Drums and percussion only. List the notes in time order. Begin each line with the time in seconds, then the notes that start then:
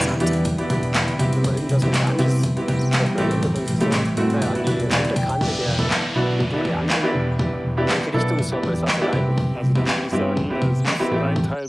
0.09 closed hi-hat
0.20 closed hi-hat
0.33 closed hi-hat
0.45 kick, closed hi-hat
0.58 closed hi-hat
0.70 kick, closed hi-hat
0.83 closed hi-hat
0.95 snare, clap, closed hi-hat
1.08 closed hi-hat
1.19 kick, closed hi-hat
1.33 closed hi-hat
1.44 kick, closed hi-hat
1.57 closed hi-hat
1.69 closed hi-hat
1.82 kick, closed hi-hat
1.94 snare, clap, closed hi-hat
2.07 closed hi-hat
2.19 closed hi-hat
2.32 closed hi-hat
2.43 kick, closed hi-hat
2.57 closed hi-hat
2.68 kick, closed hi-hat
2.81 closed hi-hat
2.93 snare, clap, closed hi-hat
3.06 closed hi-hat
3.18 closed hi-hat
3.31 closed hi-hat
3.43 kick, closed hi-hat
3.56 closed hi-hat
3.68 closed hi-hat
3.81 closed hi-hat
3.92 snare, clap, closed hi-hat
4.05 closed hi-hat
4.17 closed hi-hat
4.30 closed hi-hat
4.42 kick, closed hi-hat
4.55 closed hi-hat
4.67 kick, closed hi-hat
4.80 closed hi-hat
4.91 snare, clap, closed hi-hat
5.05 closed hi-hat
5.16 kick, closed hi-hat
5.29 closed hi-hat
5.41 kick
5.79 kick
5.91 snare, clap
6.40 kick
6.65 kick
6.90 snare, clap
7.39 kick
7.89 snare, clap
8.39 kick
8.63 kick
8.88 snare, clap
9.13 kick
9.38 kick
9.75 kick
9.87 snare, clap
10.37 kick
10.62 kick
10.86 snare, clap
11.36 kick